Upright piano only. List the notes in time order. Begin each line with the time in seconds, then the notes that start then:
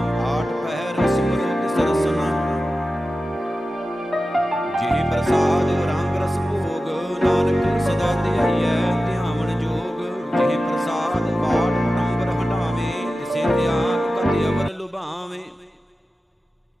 Already playing: F3 A#3 C4 D4 A#4
0.98 F3 A#3 C4
1.02 D4 G4
1.76 F3 A#3 D4
1.81 D#4 G4
4.13 D#5
4.35 F5
4.51 A5
4.74 G5
4.91 F5
5.13 D5
5.26 F#3 A#3 C#4
5.31 F4 G#4
7.21 F#3 A#3 C#4
7.26 F4 A#4
7.64 A#4
7.86 C#5
8.03 C5
8.24 A#4
8.37 F3 A#3 C4
8.42 D4 A4
10.33 F3 A#3 C4
10.37 D4 C5
11.49 F3 A#3 C4
11.54 D4 A4
13.44 F3 A#3 C4
13.49 D4 A#4
14.22 G3 A#3 D4
14.27 F4 A4